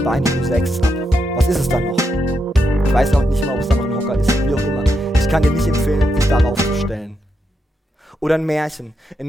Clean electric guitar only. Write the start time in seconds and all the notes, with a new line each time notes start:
0.00 D4
0.28 C4
0.84 D#4
1.14 F4
1.71 F4
1.99 C4
2.57 D4
2.86 C4
3.42 D4
3.70 A#3
4.29 C4
4.57 D4
5.15 C4
5.44 A#3
6.01 D4
6.30 D#4
6.59 G3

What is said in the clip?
Bein und du sägst es ab. Was ist es dann noch? Ich weiß noch nicht mal, ob es dann noch ein Hocker ist, wie auch immer. Ich kann dir nicht empfehlen, sich darauf zu stellen. Oder ein Märchen. Ein